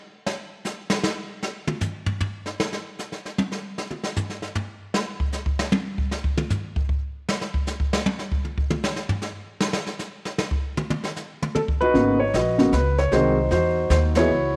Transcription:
0.26 snare
0.65 snare, hi-hat pedal
0.90 snare
1.03 snare
1.43 snare
1.67 mid tom
1.81 floor tom, hi-hat pedal
2.06 floor tom
2.20 floor tom
2.46 snare
2.60 snare
2.73 snare
2.99 snare, hi-hat pedal
3.12 snare
3.25 snare
3.38 high tom
3.52 snare
3.78 snare
3.91 mid tom
4.03 snare
4.16 floor tom, hi-hat pedal
4.30 snare
4.42 snare
4.55 floor tom
4.94 snare
5.20 kick
5.33 snare, hi-hat pedal
5.46 kick
5.59 snare
5.72 high tom
5.98 kick
6.11 snare
6.24 kick
6.37 mid tom
6.50 floor tom, hi-hat pedal
6.76 kick
6.89 kick
7.29 snare
7.41 snare
7.54 kick
7.67 snare, hi-hat pedal
7.80 kick
7.93 snare
8.06 high tom
8.19 snare
8.32 kick
8.45 mid tom
8.58 kick
8.70 mid tom
8.83 snare, hi-hat pedal
8.96 snare
9.09 floor tom
9.22 snare
9.60 snare
9.73 snare
9.86 snare
9.99 snare, hi-hat pedal
10.25 snare
10.38 snare
10.51 kick
10.77 mid tom
10.90 mid tom
11.03 snare
11.16 snare, hi-hat pedal
11.42 mid tom
11.55 grand piano A4, mid tom
11.68 kick
11.81 grand piano D#4 F#4 B4, mid tom
11.94 upright bass G#1, grand piano C#3 A#3 B3 F#4, brush sweep, snare
12.20 grand piano C#5
12.34 upright bass A#1, grand piano F#4 B4 D#5, kick, snare, hi-hat pedal
12.58 grand piano C#3 A#3 B3 F#4, snare
12.72 upright bass C#2, grand piano B4, snare, hi-hat pedal
12.98 grand piano C#5, snare
13.12 upright bass C2, grand piano D#3 G#3 C4 D#4 F#4 C5, brush sweep, kick, snare
13.51 upright bass E2, grand piano D#4 F#4 C5, kick, snare
13.90 upright bass D#2, grand piano C5, snare, hi-hat pedal
14.15 grand piano E3 B3 D#4 E4 F#4 G#4 C#5, snare, ride
14.29 upright bass C#2, brush sweep

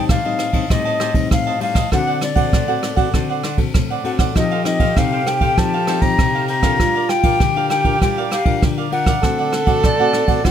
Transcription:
Already playing: nylon-string guitar G3 C4 D#4
0.09 nylon-string guitar A2, cavaquinho G4 C5 D#5 A5, flute F5, kick, cross-stick, ride
0.25 nylon-string guitar G3 C4 D#4, cavaquinho C5 D#5 A5
0.39 cross-stick, ride
0.53 nylon-string guitar G3 C4 D#4, cavaquinho C5 D#5 A5, kick, ride
0.63 flute F5
0.70 nylon-string guitar A2 G3 C4 D#4, cavaquinho G4 C5 D#5 A5, flute D#5, kick, cross-stick, ride
0.85 cavaquinho C5 D#5 A5
1.00 cavaquinho G4 C5 D#5 A5, cross-stick, ride
1.14 nylon-string guitar G3 C4 D#4, muted cavaquinho stroke, kick, ride
1.31 nylon-string guitar A2, flute F5, kick, cross-stick, ride
1.47 cavaquinho C5 D#5 A5
1.60 nylon-string guitar G3 C4 D#4, cavaquinho G4 C5 D#5 A5, flute F5, ride
1.75 cavaquinho C5 D#5 A5, kick, cross-stick, ride
1.92 nylon-string guitar D3 C4 F#4 A4, cavaquinho D4 C5 D5 F#5, flute F#5, kick, cross-stick, ride
2.07 cavaquinho C5 D5 F#5
2.21 flute D5, muted cavaquinho stroke, cross-stick, ride
2.35 nylon-string guitar C4 F#4 A4, cavaquinho C5 D5 F#5, kick, ride
2.52 nylon-string guitar A2, cavaquinho D4 C5 D5 F#5, kick, cross-stick, ride
2.68 nylon-string guitar C4 F#4 A4, cavaquinho C5 D5 F#5
2.83 cross-stick, ride
2.96 nylon-string guitar C4 F#4 A4, cavaquinho C5 D5 F#5, kick, ride
3.13 nylon-string guitar D3 C4 F#4 A4, cavaquinho D4 C5 D5 F#5, kick, cross-stick, ride
3.30 cavaquinho C5 D5 F#5
3.43 cavaquinho D4 C5 D5 F#5, cross-stick, ride
3.57 nylon-string guitar C4 F#4 A4, muted cavaquinho stroke, kick, ride
3.74 nylon-string guitar A2, kick, cross-stick, ride
3.90 cavaquinho C5 D5 F#5
4.04 nylon-string guitar C4 F#4 A4, cavaquinho D4 C5 D5 F#5, flute F#5, ride
4.19 cavaquinho C5 D5 F#5, kick, cross-stick, ride
4.35 nylon-string guitar F3 C4 D#4 A4, cavaquinho D#4 A4 C5 F5, tenor saxophone G4, flute D#5, kick, cross-stick, ride
4.52 cavaquinho A4 C5 F5
4.65 nylon-string guitar C4 D#4 A4, flute D#5, muted cavaquinho stroke, cross-stick, ride
4.80 cavaquinho A4 C5 F5, kick, ride
4.96 nylon-string guitar C3 C4 D#4 A4, cavaquinho D#4 A4 C5 F5, flute F5, kick, cross-stick, ride
5.12 cavaquinho A4 C5 F5
5.26 nylon-string guitar C4 D#4 A4, flute G5, cross-stick, ride
5.41 cavaquinho A4 C5 F5, kick, ride
5.57 nylon-string guitar F3 C4 D#4 A4, cavaquinho D#4 A4 C5 F5, flute A5, kick, cross-stick, ride
5.74 cavaquinho A4 C5 F5
5.87 nylon-string guitar C4 D#4 A4, cavaquinho D#4 A4 C5 F5, cross-stick, ride
6.02 nylon-string guitar C4 D#4, flute A#5, muted cavaquinho stroke, kick, ride
6.19 nylon-string guitar C3, kick, cross-stick, ride
6.35 cavaquinho A4 C5 F5
6.48 cavaquinho D#4 A4 C5 F5, flute A#5, ride
6.63 nylon-string guitar D4 F4 A#4, cavaquinho A4 C5 F5, kick, cross-stick, ride
6.79 nylon-string guitar G3, tenor saxophone F4, cavaquinho G4 A#4 D5 F5, kick, cross-stick, ride
6.95 cavaquinho A#4 D5 F5
7.09 flute G5, muted cavaquinho stroke, cross-stick, ride
7.23 nylon-string guitar D4 F4 A#4, cavaquinho A#4 D5 F5, kick, ride
7.40 nylon-string guitar D3, tenor saxophone G4, cavaquinho G4 A#4 D5 F5, kick, cross-stick, ride
7.56 nylon-string guitar D4 F4 A#4, cavaquinho A#4 D5 F5
7.70 flute G5, cross-stick, ride
7.84 nylon-string guitar D4 F4 A#4, cavaquinho A#4 D5 F5, kick, ride
8.01 nylon-string guitar G3 D4 F4 A#4, cavaquinho G4 A#4 D5 F5, flute G5, kick, cross-stick, ride
8.18 cavaquinho A#4 D5 F5
8.31 cavaquinho G4 A#4 D5 F5, flute F5, cross-stick, ride
8.45 nylon-string guitar D4 F4 A#4, muted cavaquinho stroke, kick, ride
8.62 nylon-string guitar D3, kick, cross-stick, ride
8.78 cavaquinho A#4 D5 F5
8.92 nylon-string guitar D4 F4 A#4, cavaquinho G4 A#4 D5 F5, flute F#5, ride
9.06 cavaquinho A#4 D5 F5, kick, cross-stick, ride
9.23 nylon-string guitar D3 A3 C4 F#4, cavaquinho D4 C5 D5 F#5, tenor saxophone A4, kick, cross-stick, ride
9.39 cavaquinho C5 D5 F#5
9.53 muted cavaquinho stroke, cross-stick, ride
9.66 nylon-string guitar A3 C4 F#4, cavaquinho C5 D5 F#5, kick, ride
9.83 nylon-string guitar A2, cavaquinho D4 C5 D5 F#5, flute D5, kick, cross-stick, ride
10.00 nylon-string guitar A3 C4 F#4, cavaquinho C5 D5 F#5
10.13 cross-stick, ride
10.28 nylon-string guitar A3 C4 F#4, cavaquinho C5 D5 F#5, kick, ride
10.44 nylon-string guitar D3 A3 C4 F#4, cavaquinho D4 C5 D5 F#5, tenor saxophone F#4, flute F#5, kick, cross-stick, ride

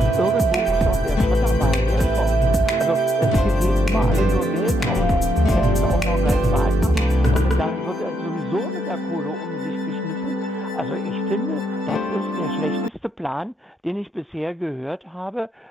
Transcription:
Already playing: analog synth pad C3 A3 G4 B4, nylon-string guitar A3 C4 E4 G4 B4, synth texture G4 G5, vibraphone E5
0.01 mid tom, shaker
0.13 vibraphone E5, shaker
0.28 shaker
0.40 kick, shaker
0.51 nylon-string guitar A3 C4 E4, finger snap, shaker
0.56 nylon-string guitar G4 A4
0.67 sub bass E1, shaker
0.81 kick, mid tom, shaker
0.93 shaker
1.08 sub bass E1, shaker
1.17 sub bass A1, nylon-string guitar A3 C4 E4, kick, shaker
1.21 nylon-string guitar G4 B4, vibraphone B4
1.35 shaker
1.47 shaker
1.61 sub bass A1, mid tom, shaker
1.73 vibraphone C5, finger snap, shaker
1.88 shaker
1.97 nylon-string guitar A3 C4 E4, kick, shaker
2.02 nylon-string guitar G4 B4, vibraphone E5
2.15 shaker
2.27 vibraphone E5, shaker
2.41 mid tom, shaker
2.54 kick, shaker
2.65 nylon-string guitar A3 C4 E4, finger snap, shaker
2.70 nylon-string guitar G4 A4
2.81 vibraphone E5, shaker
2.95 shaker
3.08 shaker
3.22 mid tom, shaker
3.31 sub bass G1, analog synth pad F3 C4, nylon-string guitar A3 D4 F4, kick, shaker
3.35 analog synth pad A3 G4, nylon-string guitar G4 C5, vibraphone C5
3.49 shaker
3.61 shaker
3.76 shaker
3.88 vibraphone B4, finger snap, shaker
4.02 mid tom, shaker
4.12 nylon-string guitar A3 D4 F4, shaker
4.17 nylon-string guitar G4 C5
4.29 shaker
4.42 vibraphone A4, shaker
4.56 shaker
4.68 kick, shaker
4.80 nylon-string guitar A3 D4 F4, finger snap, mid tom, shaker
4.84 nylon-string guitar G4 B4
4.95 sub bass D1, vibraphone F5, shaker
5.09 kick, shaker
5.22 shaker
5.36 sub bass D2, shaker
5.43 nylon-string guitar A3 D4, vibraphone E5
5.48 sub bass G1, nylon-string guitar F4 G4 C5, vibraphone D5, kick, shaker
5.63 mid tom, shaker
5.76 shaker
5.90 sub bass G1, kick, shaker
6.02 vibraphone B4, finger snap, shaker
6.17 shaker
6.25 nylon-string guitar A3 D4 F4, kick, shaker
6.31 nylon-string guitar G4 C5
6.43 mid tom, shaker
6.56 vibraphone A4, shaker
6.71 shaker
6.82 sub bass D2, kick, shaker
6.94 sub bass C2, nylon-string guitar A3 D4 F4, finger snap, shaker
6.99 nylon-string guitar G4 B4
7.10 shaker
7.24 cross-stick, mid tom, shaker
7.36 cross-stick, shaker
7.51 cross-stick, shaker
7.60 analog synth pad G3 C4 A4, nylon-string guitar A3 C4 E4, synth texture A4 A5
7.64 nylon-string guitar G4 B4, analog synth pad B4
11.88 nylon-string guitar A3 D4 F4, analog synth pad F4
11.93 nylon-string guitar G4 C5

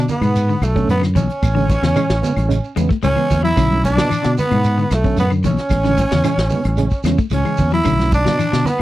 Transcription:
0.09 trumpet B3, tenor saxophone B3, closed hi-hat, low conga, shekere
0.21 fingered electric bass G#2, clean electric guitar B2, closed hi-hat, high conga, claves, shekere
0.35 closed hi-hat, high conga, shekere
0.49 clean electric guitar D3, shekere
0.62 fingered electric bass B1, tenor saxophone A3, trumpet A3, closed hi-hat, high conga, claves, shekere
0.75 clean electric guitar B2, reed electric piano D3 A3 C#4, kick, shekere
0.88 fingered electric bass F#2, trumpet B3, tenor saxophone B3, closed hi-hat, high conga, shekere
1.01 clean electric guitar D3, snare, claves, shekere
1.15 fingered electric bass B1, clean electric guitar E3, trumpet C#4, tenor saxophone C#4, kick, closed hi-hat, low conga, shekere
1.30 closed hi-hat, shekere
1.42 fingered electric bass A1, reed electric piano G#3 B3, kick, closed hi-hat, high conga, claves, shekere
1.55 reed electric piano C#3 G#3 C#4, clean electric guitar D3, high conga, shekere
1.69 kick, closed hi-hat, high conga, shekere
1.82 fingered electric bass E2, clean electric guitar C#3, snare, shekere
1.96 reed electric piano C#3 G#3 C#4, clean electric guitar E3, closed hi-hat, high conga, claves, shekere
2.10 fingered electric bass A1, snare, shekere
2.22 reed electric piano C#3 G#3 B3, snare, closed hi-hat, low conga, shekere
2.36 fingered electric bass A1, closed hi-hat, high conga, claves, shekere
2.49 reed electric piano C#3 G#3 C#4, closed hi-hat, high conga, shekere
2.64 shekere
2.76 fingered electric bass E2, reed electric piano C#3 G#3 B3, clean electric guitar G#3, closed hi-hat, high conga, claves, shekere
2.89 clean electric guitar A3, kick, shekere
3.03 fingered electric bass C#2, clean electric guitar G#3, tenor saxophone C#4, trumpet C#4, closed hi-hat, high conga, shekere
3.16 reed electric piano C#3 G#3 B3, clean electric guitar E3, claves, shekere
3.31 fingered electric bass E2, kick, closed hi-hat, low conga, shekere
3.43 clean electric guitar F#3, trumpet E4, tenor saxophone E4, shekere
3.56 fingered electric bass B1, reed electric piano D3 A3 C#4, clean electric guitar D3, kick, closed hi-hat, high conga, claves, shekere
3.71 high conga, shekere
3.84 trumpet D4, tenor saxophone D4, kick, closed hi-hat, high conga, shekere
3.96 fingered electric bass B2, clean electric guitar F#3, snare, low conga, shekere
4.10 clean electric guitar E3, muted fingered electric bass stroke, closed hi-hat, high conga, claves, shekere
4.23 fingered electric bass B2, clean electric guitar D3, snare, shekere
4.37 trumpet B3, tenor saxophone B3, closed hi-hat, high conga, low conga, shekere
4.51 fingered electric bass G#2, clean electric guitar B2, closed hi-hat, high conga, claves, shekere
4.63 closed hi-hat, high conga, shekere
4.78 clean electric guitar D3, shekere
4.91 fingered electric bass B1, trumpet A3, tenor saxophone A3, snare, closed hi-hat, high conga, claves, shekere
5.04 clean electric guitar B2, reed electric piano D3 A3 C#4, kick, shekere
5.17 fingered electric bass F#2, trumpet B3, tenor saxophone B3, closed hi-hat, high conga, shekere
5.30 clean electric guitar D3, claves, shekere
5.44 fingered electric bass B1, clean electric guitar E3, trumpet C#4, tenor saxophone C#4, kick, closed hi-hat, low conga, shekere
5.57 snare, closed hi-hat, shekere
5.70 fingered electric bass A1, reed electric piano G#3 B3, kick, closed hi-hat, high conga, claves, shekere
5.84 reed electric piano C#3 G#3 C#4, clean electric guitar D3, snare, high conga, shekere
5.97 kick, snare, closed hi-hat, high conga, shekere
6.10 fingered electric bass E2, clean electric guitar C#3, snare, low conga, shekere
6.24 reed electric piano C#3 G#3 C#4, clean electric guitar E3, closed hi-hat, high conga, claves, shekere
6.38 fingered electric bass A1, snare, shekere
6.50 reed electric piano C#3 G#3 B3, open hi-hat, high conga, low conga, shekere
6.64 fingered electric bass A1, closed hi-hat, high conga, claves, shekere
6.77 reed electric piano C#3 G#3 C#4, closed hi-hat, shekere
6.90 kick, shekere
7.04 fingered electric bass E2, reed electric piano C#3 G#3 C#4, clean electric guitar G#3, snare, closed hi-hat, high conga, claves, shekere
7.18 clean electric guitar A3, kick, shekere
7.30 fingered electric bass C#2, clean electric guitar G#3, trumpet C#4, tenor saxophone C#4, closed hi-hat, high conga, shekere
7.44 reed electric piano C#3 G#3 C#4, clean electric guitar E3, claves, shekere
7.57 fingered electric bass E2, kick, closed hi-hat, low conga, shekere
7.71 clean electric guitar F#3, trumpet E4, tenor saxophone E4, shekere
7.85 fingered electric bass B1, reed electric piano D3 A3 C#4, clean electric guitar D3, kick, closed hi-hat, claves, shekere
7.99 snare, high conga, shekere
8.12 trumpet D4, tenor saxophone D4, kick, closed hi-hat, high conga, shekere
8.25 fingered electric bass B2, clean electric guitar F#3, snare, low conga, shekere
8.39 clean electric guitar E3, muted fingered electric bass stroke, snare, closed hi-hat, claves, shekere
8.52 fingered electric bass B2, clean electric guitar D3, snare, shekere
8.65 tenor saxophone B3, trumpet B3, closed hi-hat, high conga, low conga, shekere

